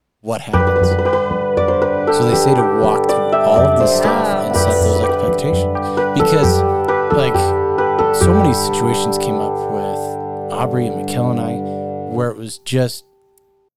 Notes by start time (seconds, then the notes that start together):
0.53 G2 D3 B4, tabla na, tabla ge
0.60 B4
0.67 B4
0.75 B4
0.80 B4, tabla ge
0.91 B4
0.98 B4
1.05 B4, tabla na
1.13 B4
1.31 tabla ke
1.57 D5, tabla tin, tabla ge
1.68 C5
1.82 B4, tabla na
2.07 A4, tabla na
2.32 G4, tabla ke
2.58 tabla na
2.83 tabla ke
3.08 D5, tabla tin
3.33 E5, tabla na
3.56 D5, tabla na, tabla ge
3.81 C5, tabla te
4.05 B4, tabla na
4.33 tabla ke
4.55 B4, tabla na, tabla ge
4.61 B4
4.69 B4
4.76 B4
4.81 B4, tabla ge
4.90 B4
4.96 B4
5.02 B4, tabla na
5.09 B4
5.28 tabla ke
5.52 tabla tin, tabla ge
5.75 tabla na
5.97 B4, tabla na
6.20 A4, tabla ke
6.43 G4, tabla na, tabla ge
6.88 B4, tabla na
7.10 A4, tabla ke
7.34 G4, tabla na, tabla ge
7.78 B4, tabla na
7.98 A4, tabla ke
8.20 G2 D3 G4, tabla na, tabla ge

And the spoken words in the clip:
What happens? So they say to walk through all of this Yeah, stuff and set those expectations because, like, so many situations came up with Aubrey and Mikkel and I where it was just